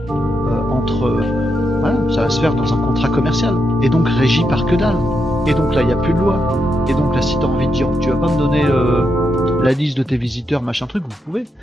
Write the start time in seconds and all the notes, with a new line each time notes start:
0.09 G1 G2 D3 A#3 D4 G4
1.18 C5
1.55 A#4
2.27 A#1 A#2 D3 A#3 D4 G4
4.42 D1 D2 F3 A3 D4 F4
5.48 A4
5.81 G4
6.51 F1 F2 F3 A3 D4 F4
8.63 A1 A2 F3 C4 F4 A4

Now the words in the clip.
euh, entre. Ça va se faire dans un contrat commercial. Et donc régi par que dalle. Et donc là, il n'y a plus de loi. Et donc là, si tu as envie de dire, tu vas pas me donner euh, la liste de tes visiteurs, machin truc, vous pouvez.